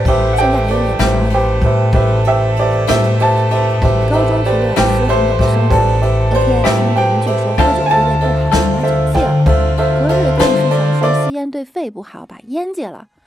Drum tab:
RD |xxxxxxxxxxxx|xxxxxxxxxxxx|xxxxxxxxxxxx|
SD |---o-----o--|---o-o---o--|---o-o---o--|
BD |o----oo-----|o----oo-----|o----oo-----|